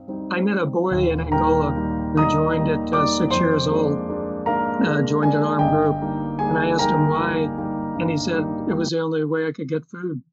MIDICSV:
0, 0, Header, 1, 2, 480
1, 0, Start_track
1, 0, Key_signature, -3, "major"
1, 0, Tempo, 835655
1, 529, Time_signature, 12, 3, 24, 8
1, 1485, Tempo, 752823
1, 2445, Tempo, 779221
1, 4365, Tempo, 749064
1, 5440, End_track
2, 0, Start_track
2, 0, Title_t, "Grand piano"
2, 0, Program_c, 0, 0
2, 0, Control_c, 0, 64, 127
2, 0, Note_on_c, 0, 43, 39
2, 0, Note_on_c, 0, 55, 30
2, 0, Note_on_c, 0, 60, 31
2, 0, Note_on_c, 0, 63, 33
2, 45, Note_off_c, 0, 55, 0
2, 45, Note_on_c, 0, 55, 29
2, 50, Note_off_c, 0, 60, 0
2, 50, Note_on_c, 0, 60, 31
2, 52, Note_off_c, 0, 63, 0
2, 52, Note_on_c, 0, 63, 34
2, 506, Note_off_c, 0, 55, 0
2, 508, Note_off_c, 0, 60, 0
2, 509, Note_off_c, 0, 63, 0
2, 524, Note_on_c, 0, 27, 51
2, 529, Note_on_c, 0, 39, 54
2, 540, Control_c, 0, 64, 0
2, 546, Note_off_c, 0, 43, 0
2, 653, Control_c, 0, 64, 127
2, 755, Note_off_c, 0, 27, 0
2, 757, Note_on_c, 0, 82, 76
2, 758, Note_off_c, 0, 39, 0
2, 762, Note_on_c, 0, 79, 58
2, 763, Note_on_c, 0, 70, 57
2, 770, Note_on_c, 0, 55, 39
2, 773, Note_on_c, 0, 58, 42
2, 773, Note_on_c, 0, 63, 41
2, 995, Note_off_c, 0, 55, 0
2, 996, Note_off_c, 0, 58, 0
2, 996, Note_off_c, 0, 63, 0
2, 1012, Note_on_c, 0, 58, 39
2, 1015, Note_on_c, 0, 63, 45
2, 1016, Note_on_c, 0, 55, 41
2, 1234, Note_off_c, 0, 58, 0
2, 1234, Note_off_c, 0, 79, 0
2, 1235, Note_off_c, 0, 70, 0
2, 1236, Note_off_c, 0, 55, 0
2, 1236, Note_off_c, 0, 63, 0
2, 1248, Note_off_c, 0, 82, 0
2, 1248, Note_on_c, 0, 87, 88
2, 1255, Note_on_c, 0, 75, 62
2, 1256, Note_on_c, 0, 82, 66
2, 1263, Note_on_c, 0, 55, 40
2, 1266, Note_on_c, 0, 63, 43
2, 1267, Note_on_c, 0, 58, 39
2, 1466, Note_off_c, 0, 55, 0
2, 1467, Note_off_c, 0, 63, 0
2, 1468, Note_off_c, 0, 58, 0
2, 1484, Note_on_c, 0, 58, 43
2, 1485, Note_on_c, 0, 55, 43
2, 1489, Note_on_c, 0, 63, 45
2, 1699, Note_off_c, 0, 75, 0
2, 1700, Note_off_c, 0, 82, 0
2, 1702, Note_off_c, 0, 55, 0
2, 1702, Note_off_c, 0, 58, 0
2, 1705, Note_off_c, 0, 63, 0
2, 1705, Note_on_c, 0, 86, 82
2, 1713, Note_on_c, 0, 74, 66
2, 1721, Note_off_c, 0, 87, 0
2, 1721, Note_on_c, 0, 55, 38
2, 1726, Note_on_c, 0, 58, 40
2, 1729, Note_on_c, 0, 63, 47
2, 1937, Note_off_c, 0, 55, 0
2, 1939, Note_off_c, 0, 58, 0
2, 1939, Note_off_c, 0, 74, 0
2, 1941, Note_off_c, 0, 63, 0
2, 1944, Note_on_c, 0, 84, 88
2, 1947, Note_on_c, 0, 72, 67
2, 1952, Note_off_c, 0, 86, 0
2, 1957, Note_on_c, 0, 41, 57
2, 1973, Control_c, 0, 64, 0
2, 2060, Control_c, 0, 64, 127
2, 2191, Note_off_c, 0, 41, 0
2, 2199, Note_on_c, 0, 58, 43
2, 2201, Note_on_c, 0, 56, 44
2, 2207, Note_on_c, 0, 62, 43
2, 2420, Note_off_c, 0, 58, 0
2, 2421, Note_off_c, 0, 56, 0
2, 2425, Note_off_c, 0, 62, 0
2, 2446, Note_on_c, 0, 58, 40
2, 2447, Note_on_c, 0, 56, 42
2, 2453, Note_on_c, 0, 62, 43
2, 2653, Note_off_c, 0, 72, 0
2, 2661, Note_off_c, 0, 58, 0
2, 2662, Note_off_c, 0, 56, 0
2, 2665, Note_off_c, 0, 62, 0
2, 2673, Note_on_c, 0, 82, 77
2, 2676, Note_off_c, 0, 84, 0
2, 2678, Note_on_c, 0, 70, 67
2, 2679, Note_on_c, 0, 77, 60
2, 2689, Note_on_c, 0, 56, 42
2, 2689, Note_on_c, 0, 58, 42
2, 2689, Note_on_c, 0, 62, 44
2, 2900, Note_off_c, 0, 56, 0
2, 2900, Note_off_c, 0, 58, 0
2, 2900, Note_off_c, 0, 62, 0
2, 2917, Note_on_c, 0, 56, 43
2, 2919, Note_on_c, 0, 58, 38
2, 2924, Note_on_c, 0, 62, 44
2, 3130, Note_off_c, 0, 70, 0
2, 3130, Note_off_c, 0, 77, 0
2, 3132, Note_off_c, 0, 56, 0
2, 3133, Note_off_c, 0, 58, 0
2, 3136, Note_off_c, 0, 62, 0
2, 3145, Note_on_c, 0, 80, 73
2, 3150, Note_on_c, 0, 68, 55
2, 3152, Note_off_c, 0, 82, 0
2, 3157, Note_on_c, 0, 56, 41
2, 3160, Note_on_c, 0, 58, 41
2, 3164, Note_on_c, 0, 62, 45
2, 3368, Note_on_c, 0, 79, 82
2, 3373, Note_off_c, 0, 56, 0
2, 3375, Note_off_c, 0, 58, 0
2, 3377, Note_off_c, 0, 62, 0
2, 3377, Note_off_c, 0, 68, 0
2, 3377, Note_on_c, 0, 67, 58
2, 3380, Note_on_c, 0, 31, 51
2, 3380, Note_on_c, 0, 75, 58
2, 3381, Note_on_c, 0, 43, 52
2, 3391, Note_off_c, 0, 80, 0
2, 3408, Control_c, 0, 64, 0
2, 3494, Control_c, 0, 64, 127
2, 3625, Note_off_c, 0, 31, 0
2, 3625, Note_off_c, 0, 43, 0
2, 3630, Note_on_c, 0, 55, 42
2, 3632, Note_on_c, 0, 58, 47
2, 3632, Note_on_c, 0, 63, 49
2, 3853, Note_off_c, 0, 67, 0
2, 3855, Note_off_c, 0, 75, 0
2, 3858, Note_off_c, 0, 55, 0
2, 3859, Note_off_c, 0, 58, 0
2, 3859, Note_off_c, 0, 63, 0
2, 3860, Note_on_c, 0, 80, 78
2, 3868, Note_on_c, 0, 68, 59
2, 3872, Note_on_c, 0, 55, 46
2, 3873, Note_off_c, 0, 79, 0
2, 3877, Note_on_c, 0, 58, 41
2, 3880, Note_on_c, 0, 63, 46
2, 4098, Note_off_c, 0, 55, 0
2, 4101, Note_off_c, 0, 58, 0
2, 4102, Note_off_c, 0, 63, 0
2, 4103, Note_off_c, 0, 68, 0
2, 4108, Note_on_c, 0, 82, 74
2, 4114, Note_on_c, 0, 70, 64
2, 4117, Note_off_c, 0, 80, 0
2, 4117, Note_on_c, 0, 79, 61
2, 4125, Note_on_c, 0, 55, 46
2, 4125, Note_on_c, 0, 58, 45
2, 4129, Note_on_c, 0, 63, 48
2, 4339, Note_off_c, 0, 55, 0
2, 4339, Note_off_c, 0, 58, 0
2, 4341, Note_off_c, 0, 63, 0
2, 4362, Note_on_c, 0, 55, 46
2, 4363, Note_on_c, 0, 58, 46
2, 4369, Note_on_c, 0, 63, 49
2, 4581, Note_off_c, 0, 55, 0
2, 4582, Note_off_c, 0, 58, 0
2, 4585, Note_off_c, 0, 63, 0
2, 4604, Note_on_c, 0, 55, 44
2, 4605, Note_on_c, 0, 63, 45
2, 4607, Note_on_c, 0, 58, 46
2, 4821, Note_off_c, 0, 55, 0
2, 4822, Note_off_c, 0, 63, 0
2, 4823, Note_off_c, 0, 58, 0
2, 4841, Note_on_c, 0, 43, 54
2, 5076, Note_off_c, 0, 43, 0
2, 5080, Note_on_c, 0, 55, 47
2, 5085, Note_on_c, 0, 58, 43
2, 5088, Note_on_c, 0, 63, 54
2, 5299, Note_off_c, 0, 55, 0
2, 5302, Note_off_c, 0, 58, 0
2, 5303, Note_off_c, 0, 63, 0
2, 5323, Note_on_c, 0, 55, 41
2, 5329, Note_on_c, 0, 58, 47
2, 5330, Note_on_c, 0, 63, 46
2, 5440, Note_off_c, 0, 55, 0
2, 5440, Note_off_c, 0, 58, 0
2, 5440, Note_off_c, 0, 63, 0
2, 5440, Note_off_c, 0, 70, 0
2, 5440, Note_off_c, 0, 79, 0
2, 5440, Note_off_c, 0, 82, 0
2, 5440, End_track
0, 0, End_of_file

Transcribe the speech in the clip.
I met a boy in Angola who joined at uh, six years old, uh, joined an armed group. And I asked him why. And he said it was the only way I could get food.